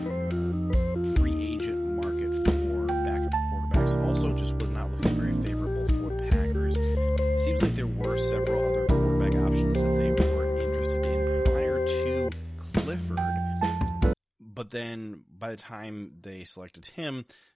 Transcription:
Already playing: upright bass F2, grand piano C4 D#4 G4 A4
0.06 tonewheel organ B4
0.10 tonewheel organ C5
0.30 tonewheel organ F4, ride
0.53 tonewheel organ D#4
0.70 tonewheel organ B4, kick, ride
0.75 tonewheel organ C5
0.96 tonewheel organ F4
1.16 upright bass D#2, tonewheel organ D#4, kick, ride
1.60 tonewheel organ F4, ride
2.02 ride
2.45 upright bass D2, snare, ride
2.88 grand piano G5, ride
3.31 grand piano A5, ride
3.74 upright bass C2, tonewheel organ E3 A#3 D4, grand piano D4 E4 G4 A#4, kick, ride
4.17 ride
4.60 ride
4.99 tonewheel organ E3 A#3 D4, ride
5.03 upright bass A#1, tonewheel organ D#4, snare
5.25 tonewheel organ C4
5.46 tonewheel organ D#4, ride
5.67 tonewheel organ G4
5.89 tonewheel organ D#4, kick, ride
6.10 tonewheel organ G4
6.31 upright bass D2, tonewheel organ A#4, kick, ride
6.55 tonewheel organ G4
6.75 tonewheel organ A#4, ride
6.97 tonewheel organ C5
7.17 tonewheel organ C5, ride
7.60 upright bass A#1, snare, ride
8.01 tonewheel organ B4 C5, ride
8.05 tonewheel organ G4
8.46 tonewheel organ G4 C5, ride
8.88 upright bass C2, tonewheel organ E3 A#3 D4 A#4, grand piano D4 E4 G4 A#4, kick, ride
9.32 tonewheel organ D4 A#4, ride
9.74 tonewheel organ G4 C5, ride
10.17 upright bass D2, snare, ride
10.60 ride
11.03 ride
11.45 upright bass E2, kick, ride
11.89 ride
12.32 ride
12.74 upright bass F2, snare, ride
13.17 grand piano G5, ride
13.61 grand piano A5, snare
13.81 floor tom
14.01 upright bass G2, tonewheel organ F3 A3 B3, grand piano D4 F4 A4 B4, kick, ride

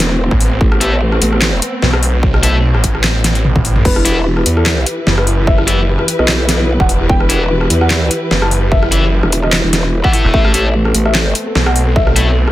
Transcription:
Already playing: wobble bass E1, string section A3 B3 C4
0.00 snare, closed hi-hat
0.31 detuned saw bass A1, kick
0.41 open hi-hat
0.61 wobble bass A1, kick
0.72 cross-stick
0.81 distorted electric guitar A3 E4 A4, closed hi-hat
1.12 cross-stick
1.22 wobble bass A1, closed hi-hat
1.33 cross-stick
1.42 snare, clap
1.62 closed hi-hat
1.82 detuned saw bass B1, snare
1.93 cross-stick
2.03 open hi-hat
2.23 kick
2.34 cross-stick
2.43 detuned saw bass B1, distorted electric guitar A3 E4 A4, closed hi-hat
2.74 detuned saw bass A1, cross-stick
2.84 kick, closed hi-hat
2.95 cross-stick
3.04 snare, clap
3.24 snare, closed hi-hat, high tom
3.35 closed hi-hat
3.45 mid tom
3.56 detuned saw bass A1, kick, mid tom
3.65 open hi-hat
3.76 mid tom
3.85 wobble bass E1, string section E3 E4 G4 B4, grand piano B4, kick, crash
3.96 grand piano E4, cross-stick
4.05 distorted electric guitar E3 B3 E4, grand piano E4, closed hi-hat
4.16 grand piano E4
4.37 grand piano E4, cross-stick
4.46 wobble bass E2, grand piano E4, closed hi-hat
4.57 grand piano A4, cross-stick
4.66 grand piano E4, snare, clap
4.77 grand piano E4
4.86 closed hi-hat
4.98 grand piano E4
5.07 detuned saw bass F#1, grand piano E4, snare
5.18 grand piano B4, cross-stick
5.27 grand piano E4, open hi-hat
5.38 grand piano E4
5.47 grand piano E5, kick
5.58 grand piano E4, cross-stick
5.67 detuned saw bass F#1, distorted electric guitar E3 B3 E4, grand piano E4, closed hi-hat
5.78 grand piano E4
5.99 grand piano E4, cross-stick
6.08 grand piano E4, closed hi-hat
6.19 wobble bass B1, grand piano D#5, cross-stick
6.28 grand piano E4, snare, clap
6.39 grand piano E4
6.49 snare, closed hi-hat
6.60 grand piano E4
6.69 grand piano E4
6.80 detuned saw bass E1, grand piano F#5, kick
6.89 grand piano E4, open hi-hat
7.00 grand piano E4
7.09 wobble bass E1, grand piano G5, kick
7.20 grand piano B4, cross-stick
7.29 distorted electric guitar E3 B3 E4, grand piano B4, closed hi-hat
7.41 grand piano B4
7.61 grand piano B4, cross-stick
7.70 wobble bass E2, grand piano B4, closed hi-hat
7.81 grand piano F#5, cross-stick
7.91 grand piano B4, snare, clap
8.02 grand piano B4
8.11 closed hi-hat
8.22 grand piano B4
8.31 detuned saw bass F#1, grand piano B4, snare
8.42 grand piano A5, cross-stick
8.51 grand piano B4, open hi-hat
8.62 grand piano B4
8.71 grand piano E5, kick
8.83 grand piano E4, cross-stick
8.92 detuned saw bass F#1, distorted electric guitar E3 B3 E4, grand piano E4, closed hi-hat
9.03 grand piano E4
9.23 wobble bass E1, grand piano E4, cross-stick
9.32 grand piano E4, closed hi-hat
9.43 grand piano D#5, cross-stick
9.53 grand piano E4, snare, clap
9.64 wobble bass E1, grand piano E4
9.73 snare, closed hi-hat
9.84 grand piano E4
9.93 grand piano E4
10.04 distorted electric guitar E3 B3 E4, grand piano F#5, kick
10.13 distorted electric guitar A3 E4 A4, grand piano E4, open hi-hat
10.24 detuned saw bass E1, grand piano E4
10.34 wobble bass A1, string section A3 B3 C4, grand piano E5, kick
10.45 grand piano A4, cross-stick
10.54 distorted electric guitar A3 E4 A4, grand piano A4, closed hi-hat
10.65 grand piano A4
10.85 grand piano A4, cross-stick
10.94 wobble bass A1, grand piano A4, closed hi-hat
11.06 grand piano E5, cross-stick
11.15 grand piano A4, snare, clap
11.26 grand piano A4
11.35 closed hi-hat
11.46 grand piano A4
11.55 detuned saw bass B1, grand piano A4, snare
11.66 grand piano F#5, cross-stick
11.76 grand piano A4, open hi-hat
11.87 grand piano A4
11.96 grand piano E5, kick
12.07 grand piano A4, cross-stick
12.16 detuned saw bass B1, distorted electric guitar A3 E4 A4, grand piano A4, closed hi-hat
12.27 grand piano A4
12.47 grand piano A4, cross-stick

